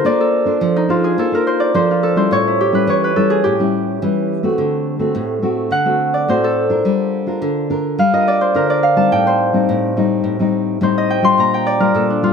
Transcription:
0.00 0.82 D4 soft
0.00 0.90 F4 medium
0.00 0.27 A#4 medium
0.00 1.47 C5 medium
0.04 0.59 A#3 medium
0.04 0.31 D4 medium
0.04 0.32 A4 soft
0.04 0.32 C5 medium
0.04 0.82 D5 medium
0.21 1.10 A4 medium
0.45 0.84 D4 medium
0.45 0.85 A4 medium
0.45 0.85 C5 medium
0.61 1.15 F3 medium
0.76 1.66 D#4 medium
0.89 1.27 D4 medium
0.89 1.91 F4 medium
0.89 1.28 A4 medium
0.89 1.28 C5 medium
1.04 1.25 G#4 medium
1.18 1.72 A#3 medium
1.18 1.41 A4 medium
1.32 1.70 D4 medium
1.32 1.71 A4 medium
1.32 2.09 A#4 medium
1.32 1.71 C5 medium
1.47 1.75 C5 medium
1.60 2.38 D5 medium
1.74 2.29 F3 medium
1.74 2.13 D4 medium
1.74 2.13 A4 medium
1.74 2.17 C5 medium
1.74 2.13 C5 medium
1.91 2.54 F4 medium
2.03 3.16 A4 medium
2.16 2.69 G3 medium
2.16 2.69 C#4 medium
2.16 2.69 E4 medium
2.16 2.38 C5 medium
2.31 2.85 A2 medium
2.31 2.89 C#5 loud
2.48 5.09 E4 medium
2.61 3.36 G4 medium
2.72 3.11 G3 medium
2.72 3.12 C#4 medium
2.72 3.12 E4 medium
2.72 3.04 B4 medium
2.87 3.42 E3 medium
2.87 4.81 C#5 medium
3.04 5.09 B4 medium
3.16 3.55 G3 medium
3.16 3.55 C#4 medium
3.16 3.55 E4 medium
3.16 3.36 A4 medium
3.30 3.50 G#4 medium
3.44 3.99 A2 medium
3.44 5.78 G4 medium
3.59 3.98 G3 medium
3.59 3.98 C#4 medium
3.59 3.98 E4 medium
4.02 4.56 E3 medium
4.02 4.40 G3 medium
4.02 4.41 C#4 medium
4.02 4.41 E4 medium
4.43 4.96 A3 medium
4.43 4.96 C4 medium
4.43 4.97 F#4 medium
4.58 5.12 D3 medium
4.99 5.38 A3 medium
4.99 5.39 C4 medium
4.99 5.39 F#4 medium
5.15 5.69 A2 medium
5.42 5.70 A3 medium
5.42 5.70 C4 medium
5.42 5.70 F#4 medium
5.71 6.25 D3 medium
5.71 7.33 F#5 medium
5.85 6.24 A3 medium
5.85 6.24 C4 medium
5.85 6.24 F#4 medium
6.14 7.99 D5 medium
6.28 6.83 A2 medium
6.28 6.67 A3 medium
6.28 6.67 C4 medium
6.28 6.67 F#4 medium
6.28 8.27 C5 medium
6.44 8.62 A4 medium
6.70 7.23 D4 medium
6.70 7.23 F4 medium
6.70 7.23 A#4 medium
6.85 7.39 G3 medium
7.26 7.65 D4 medium
7.26 7.66 F4 medium
7.26 7.66 A#4 medium
7.42 7.96 D3 medium
7.70 7.97 D4 medium
7.70 7.97 F4 medium
7.70 7.97 A#4 medium
7.98 8.53 G3 medium
7.98 8.83 F5 medium
8.13 8.51 D4 medium
8.13 8.51 F4 medium
8.13 8.51 A#4 medium
8.13 8.34 D#5 medium
8.28 8.69 D5 medium
8.41 9.26 C5 medium
8.54 9.09 D3 medium
8.54 8.82 D4 medium
8.54 8.82 F4 medium
8.54 8.82 A#4 medium
8.54 9.03 A#4 medium
8.70 10.55 D5 medium
8.83 10.49 F5 medium
8.96 9.49 G3 medium
8.96 9.50 C4 medium
8.96 9.50 D#4 medium
8.96 10.42 A5 medium
9.12 9.66 A2 medium
9.12 10.67 G5 medium
9.27 10.83 C5 medium
9.53 9.92 G3 medium
9.53 9.92 C4 medium
9.53 9.93 D#4 medium
9.69 10.22 A2 medium
9.96 10.35 G3 medium
9.96 10.35 C4 medium
9.96 10.35 D#4 medium
10.24 10.78 A2 medium
10.39 10.77 G3 medium
10.39 10.78 C4 medium
10.39 10.78 D#4 medium
10.81 11.35 A2 medium
10.81 11.20 G3 medium
10.81 11.20 C4 medium
10.81 11.20 D#4 medium
10.81 12.33 C5 medium
10.98 11.73 D#5 medium
11.10 11.54 G5 medium
11.22 11.76 G3 medium
11.22 11.76 D4 medium
11.22 11.76 F4 medium
11.22 12.33 C6 loud
11.38 11.92 A#2 medium
11.38 12.02 A#5 medium
11.54 12.33 G5 medium
11.67 12.33 D5 medium
11.80 12.19 G3 medium
11.80 12.19 D4 medium
11.80 12.19 F4 medium
11.80 12.02 A#4 medium
11.95 12.33 A#2 medium
11.95 12.33 A4 medium
12.10 12.33 D4 medium
12.22 12.33 G3 medium
12.22 12.33 D4 medium
12.22 12.33 F4 medium

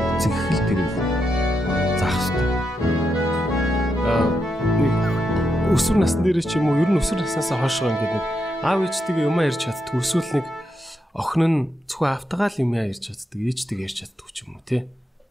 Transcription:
0.00 0.48 E1 medium
0.00 0.48 E1 loud
0.00 0.48 E2 medium
0.00 0.47 E3 medium
0.00 0.48 A3 medium
0.00 0.49 C#4 medium
0.00 0.26 E4 medium
0.00 0.49 A4 medium
0.00 0.26 C#5 medium
0.00 0.26 E5 loud
0.30 0.72 C#4 medium
0.30 0.72 A4 medium
0.30 0.72 C#5 loud
0.51 0.71 A1 loud
0.51 0.71 A1 medium
0.51 0.71 A2 medium
0.51 0.71 E3 medium
0.51 0.71 A3 medium
0.51 0.71 C#4 medium
0.51 0.71 A4 medium
0.75 0.97 A1 medium
0.75 0.97 C#4 medium
0.75 0.96 A4 medium
0.75 0.99 C#5 loud
0.80 0.86 G#1 medium
0.85 0.92 A1 medium
0.92 0.98 A#1 medium
0.92 1.61 D3 medium
0.96 1.62 B1 loud
0.96 1.63 B1 loud
0.96 1.62 B2 medium
0.96 1.62 F#3 medium
0.96 1.63 B3 medium
0.96 1.20 D4 medium
0.96 1.63 F#4 medium
0.96 1.20 B4 medium
0.96 1.22 D5 loud
1.21 1.64 F#4 medium
1.21 1.63 D5 loud
1.21 1.67 F#5 loud
1.64 2.31 F#1 medium
1.64 2.31 F#1 loud
1.64 2.31 F#2 medium
1.64 2.30 D3 medium
1.64 2.30 F#3 medium
1.64 2.31 B3 medium
1.64 2.09 D5 loud
1.68 2.32 F#4 medium
1.68 2.10 F#4 medium
1.68 2.14 F#5 loud
2.11 2.77 B3 medium
2.11 2.75 F#4 medium
2.11 2.76 B4 loud
2.34 2.53 B1 medium
2.34 2.54 B1 loud
2.34 2.53 B2 medium
2.34 2.53 D3 medium
2.34 2.53 F#3 medium
2.34 2.53 B3 medium
2.34 2.53 F#4 medium
2.77 3.44 E2 medium
2.77 3.45 E2 loud
2.77 3.43 D3 medium
2.77 3.44 E3 medium
2.77 3.44 G#3 medium
2.77 3.44 B3 medium
2.77 3.45 E4 loud
2.77 3.12 G#4 medium
2.77 3.12 C#5 loud
2.81 3.12 C#4 medium
3.13 3.46 B3 medium
3.13 3.45 G#4 medium
3.13 3.46 B4 loud
3.45 4.12 B1 medium
3.45 4.12 B1 loud
3.45 4.12 B2 loud
3.45 4.11 D3 medium
3.45 4.12 G#3 medium
3.45 4.13 B3 medium
3.45 3.90 G#4 medium
3.50 3.91 C#4 medium
3.50 4.13 E4 medium
3.50 3.91 C#5 loud
3.93 4.37 B3 medium
3.93 4.35 G#4 medium
3.93 4.37 B4 loud
4.15 4.35 E2 loud
4.15 4.35 D3 medium
4.15 4.35 E3 loud
4.15 4.35 G#3 medium
4.15 4.35 B3 medium
4.15 4.35 E4 medium
4.39 5.96 A3 medium
4.39 5.95 E4 medium
4.39 5.96 A4 loud
4.59 5.26 A1 loud
4.59 5.26 A2 medium
4.59 5.25 C#3 medium
4.59 5.25 E3 medium
4.59 5.26 A3 medium
4.59 5.27 E4 medium
5.27 5.95 E1 medium
5.27 5.95 E1 loud
5.27 5.95 E2 loud
5.27 5.94 C#3 medium
5.27 5.94 E3 medium
5.27 5.95 A3 medium
5.31 5.96 E4 medium
5.98 6.17 E2 medium
5.98 6.18 E2 loud
5.98 6.17 D3 medium
5.98 6.17 E3 medium
5.98 6.17 G#3 medium
5.98 6.17 B3 medium
5.98 6.18 E4 medium
6.44 10.60 A1 medium
6.44 6.64 A1 medium
6.44 10.59 A3 medium
6.44 10.60 C#4 soft
6.44 10.59 E4 medium
6.44 10.61 E4 medium
6.44 10.61 A4 loud

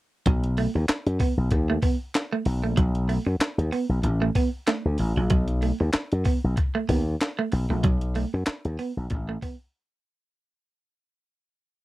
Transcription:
0.26 0.66 B1 loud
0.26 0.39 F#3 loud
0.26 kick loud
0.26 closed hi-hat medium
0.44 closed hi-hat medium
0.57 0.70 A3 medium
0.57 open hi-hat medium
0.75 0.86 D#2 medium
0.75 muted clean electric guitar stroke soft
0.89 muted slap bass stroke soft
0.89 snare loud
0.89 clap loud
0.89 closed hi-hat medium
1.06 1.18 F#2 medium
1.06 closed hi-hat medium
1.20 1.33 B3 medium
1.20 kick medium
1.20 open hi-hat medium
1.37 1.49 B1 medium
1.51 1.77 D#2 loud
1.51 muted clean electric guitar stroke soft
1.51 kick medium
1.51 closed hi-hat medium
1.70 1.79 A3 medium
1.82 1.96 B3 medium
1.82 kick medium
1.82 open hi-hat medium
2.15 snare loud
2.15 clap medium
2.15 closed hi-hat medium
2.33 2.42 A3 medium
2.45 2.63 B1 medium
2.45 muted clean electric guitar stroke soft
2.45 open hi-hat medium
2.63 2.75 A#1 medium
2.63 2.73 A3 medium
2.77 3.17 B1 loud
2.77 2.90 F#3 medium
2.77 kick loud
2.77 closed hi-hat medium
2.95 closed hi-hat medium
3.09 3.22 A3 medium
3.09 open hi-hat medium
3.26 3.38 F#2 medium
3.26 muted clean electric guitar stroke soft
3.40 muted slap bass stroke soft
3.40 snare loud
3.40 clap loud
3.40 closed hi-hat medium
3.58 3.69 D#2 medium
3.58 closed hi-hat medium
3.72 3.85 B3 medium
3.72 open hi-hat medium
3.89 4.01 B1 medium
4.03 4.29 A1 medium
4.03 muted clean electric guitar stroke soft
4.03 closed hi-hat medium
4.22 4.31 A3 medium
4.35 4.48 B3 medium
4.35 kick medium
4.35 open hi-hat medium
4.67 4.80 A3 medium
4.67 snare loud
4.67 clap medium
4.67 closed hi-hat medium
4.85 4.96 D2 medium
4.98 5.13 A1 medium
4.98 muted clean electric guitar stroke soft
4.98 open hi-hat medium
5.17 5.31 A#1 loud
5.17 5.27 F#3 medium
5.30 5.70 B1 loud
5.30 5.43 F#3 loud
5.30 kick loud
5.30 closed hi-hat medium
5.48 closed hi-hat medium
5.62 5.75 A3 medium
5.62 open hi-hat medium
5.80 5.91 D#2 loud
5.80 muted clean electric guitar stroke soft
5.93 muted slap bass stroke soft
5.93 snare loud
5.93 clap loud
5.93 closed hi-hat medium
6.12 6.23 F#2 medium
6.12 closed hi-hat medium
6.25 6.38 B3 medium
6.25 kick medium
6.25 open hi-hat medium
6.44 6.55 B1 medium
6.57 muted clean electric guitar stroke soft
6.57 kick medium
6.57 closed hi-hat medium
6.75 6.85 A3 medium
6.89 7.14 D#2 medium
6.89 7.01 B3 medium
6.89 kick medium
6.89 open hi-hat medium
7.21 snare loud
7.21 clap medium
7.21 closed hi-hat medium
7.39 7.48 A3 medium
7.52 7.67 B1 medium
7.52 muted clean electric guitar stroke soft
7.52 open hi-hat medium
7.70 7.84 A#1 medium
7.70 7.80 A3 medium
7.84 8.24 B1 loud
7.84 7.97 F#3 medium
7.84 kick loud
7.84 closed hi-hat medium
8.01 closed hi-hat medium
8.15 8.28 A3 medium
8.15 open hi-hat medium
8.34 8.45 F#2 medium
8.34 muted clean electric guitar stroke soft
8.46 muted slap bass stroke soft
8.46 snare loud
8.46 clap loud
8.46 closed hi-hat loud
8.65 8.76 D#2 medium
8.65 closed hi-hat medium
8.79 8.91 B3 medium
8.79 open hi-hat medium
8.97 9.08 B1 loud
9.10 9.36 A1 medium
9.10 muted clean electric guitar stroke soft
9.10 kick medium
9.10 closed hi-hat medium
9.29 9.38 A3 medium
9.42 9.55 B3 medium
9.42 kick medium
9.42 open hi-hat medium

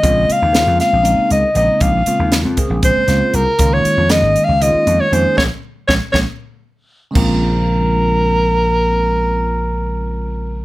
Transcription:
0.00 0.27 A#1 medium
0.00 0.47 C#3 medium
0.00 0.47 G#3 medium
0.00 0.48 A#3 medium
0.00 0.48 C4 medium
0.00 0.34 D#5 medium
0.00 kick loud
0.00 closed hi-hat medium
0.04 0.48 F4 medium
0.29 0.80 F5 loud
0.29 muted slap bass stroke soft
0.29 closed hi-hat medium
0.42 0.65 D#2 medium
0.52 0.97 C#3 medium
0.52 0.98 G#3 medium
0.52 0.98 A#3 medium
0.52 0.98 C4 medium
0.52 0.98 F4 medium
0.52 snare loud
0.52 closed hi-hat medium
0.67 0.79 F2 medium
0.80 1.27 F5 medium
0.80 snare soft
0.80 closed hi-hat medium
0.93 1.16 A#1 medium
1.02 1.48 C#3 medium
1.02 1.48 G#3 medium
1.02 1.49 A#3 medium
1.02 1.48 C4 medium
1.02 1.49 D#4 medium
1.02 closed hi-hat medium
1.18 muted slap bass stroke soft
1.30 1.42 C#2 medium
1.30 1.55 D#5 medium
1.30 closed hi-hat medium
1.54 1.67 A#1 medium
1.54 1.99 C#3 medium
1.54 1.99 G#3 medium
1.54 2.00 A#3 medium
1.54 2.00 C4 medium
1.54 2.00 D#4 medium
1.54 1.83 D#5 medium
1.54 closed hi-hat medium
1.81 2.05 A#1 medium
1.81 2.39 F5 medium
1.81 kick loud
1.81 closed hi-hat medium
2.06 2.51 C#3 medium
2.06 2.51 G#3 medium
2.06 2.51 A#3 medium
2.06 2.51 C4 medium
2.06 2.52 F4 medium
2.06 muted slap bass stroke soft
2.06 closed hi-hat medium
2.19 2.43 D#2 medium
2.32 snare loud
2.32 closed hi-hat medium
2.45 2.57 F2 medium
2.57 3.02 C#3 medium
2.57 3.02 G#3 medium
2.57 3.02 A#3 medium
2.57 3.02 C4 medium
2.57 3.02 G#4 medium
2.57 kick medium
2.57 closed hi-hat medium
2.70 2.94 A#1 medium
2.83 3.37 C5 medium
2.83 kick loud
2.83 closed hi-hat medium
2.96 muted slap bass stroke soft
3.07 3.20 C#2 medium
3.07 3.52 C#3 medium
3.07 3.52 G#3 medium
3.07 3.53 A#3 medium
3.07 3.53 C4 medium
3.07 3.53 F4 medium
3.07 snare soft
3.07 closed hi-hat medium
3.34 3.45 C2 medium
3.34 3.75 A#4 medium
3.34 closed hi-hat medium
3.58 3.83 C#2 medium
3.58 4.03 D#3 medium
3.58 4.03 G#3 medium
3.58 4.04 A#3 medium
3.58 4.04 C#4 medium
3.58 4.04 F4 medium
3.58 kick loud
3.58 closed hi-hat medium
3.73 4.13 C#5 medium
3.85 muted slap bass stroke soft
3.85 closed hi-hat medium
3.97 4.21 F2 medium
4.10 4.54 D#3 medium
4.10 4.55 G#3 medium
4.10 4.55 A#3 medium
4.10 4.55 C#4 medium
4.10 4.55 G#4 medium
4.10 4.46 D#5 loud
4.10 snare loud
4.10 closed hi-hat medium
4.22 4.34 G#1 medium
4.36 closed hi-hat medium
4.45 4.64 F5 medium
4.49 4.72 C#2 medium
4.60 5.05 D#3 medium
4.60 5.05 G#3 medium
4.60 5.05 A#3 medium
4.60 5.06 C#4 medium
4.60 5.06 F4 medium
4.60 5.02 D#5 loud
4.60 closed hi-hat medium
4.74 muted slap bass stroke soft
4.87 4.98 F2 medium
4.87 closed hi-hat medium
5.00 5.15 C#5 medium
5.11 5.24 F2 medium
5.11 5.37 D#3 medium
5.11 5.36 G#3 medium
5.11 5.36 A#3 medium
5.11 5.36 C#4 medium
5.11 5.38 G#4 medium
5.11 5.37 C5 medium
5.11 closed hi-hat medium
5.37 5.47 A#1 medium
5.37 5.45 G#3 medium
5.37 5.45 A#3 medium
5.37 5.45 C#4 medium
5.37 5.44 C#5 medium
5.37 kick medium
5.37 snare medium
5.88 5.98 A#1 medium
5.88 5.97 G#3 medium
5.88 5.97 A#3 medium
5.88 5.97 C#4 medium
5.88 5.94 C#5 medium
5.88 kick medium
5.88 snare medium
6.12 6.23 A#1 medium
6.12 6.21 G#3 medium
6.12 6.21 A#3 medium
6.12 6.21 C#4 medium
6.12 6.19 C#5 medium
6.12 kick medium
6.12 snare medium
7.11 10.65 C#3 medium
7.11 10.65 G#3 medium
7.11 10.65 A#3 medium
7.15 10.65 A#1 medium
7.15 10.65 C4 medium
7.15 10.65 F4 medium
7.15 10.65 A#4 medium
7.15 kick medium
7.15 crash medium

